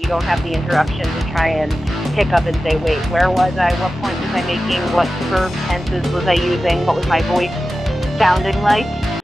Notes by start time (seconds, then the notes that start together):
0.03 D1 D2, kick, ride
0.20 D1 D2, kick
0.37 D1 D2, kick, ride
0.54 D1 D2, kick
0.70 D1 D2, snare, ride
0.87 D1 D2, kick
1.04 E1 E2, kick, ride
1.21 D1 D2, kick
1.37 D1 D2, kick, ride
1.71 D1 D2, kick, ride
1.87 A1 A2, kick
2.05 D1 D2, snare, ride
2.21 D1 D2, kick
2.37 D1 D2, kick, ride
2.54 D1 D2, kick
2.70 D1 D2, kick, ride
2.87 F1 F2, kick
3.04 D1 D2, kick, ride
3.20 D1 D2, kick
3.37 D1 D2, snare, ride
3.70 A1 A2, kick, ride
3.89 D1 D2
4.04 E1 E2, snare
4.22 D1 D2
4.36 F1 F2, snare
4.55 A1 A2
4.70 D1 D2, snare
4.86 snare
5.04 G1 G2, snare
5.20 E1 E2, snare
5.37 D1 D2, kick, crash
5.53 D1 D2
5.70 D1 D2, kick, ride
5.87 D1 D2, kick
6.04 D1 D2 A4, snare, ride
6.20 D1 D2 A#4
6.36 E1 E2 C5, kick, ride
6.53 D1 D2 A#4
6.70 D1 D2 A4, kick, ride
6.90 A#4
7.03 D1 D2 C5, kick, ride
7.19 A1 A2 D5, kick
7.36 D1 D2 F5, snare, ride
7.52 D1 D2 D#5
7.70 D1 D2 D5, ride
7.86 D1 D2 C5, kick
8.02 D1 D2 D5, kick, ride
8.18 F1 F2 D#5
8.35 D1 D2, kick, ride
8.40 F5
8.53 D1 D2 F5, kick
8.69 D1 D2, snare, ride
9.03 A1 A2, kick, ride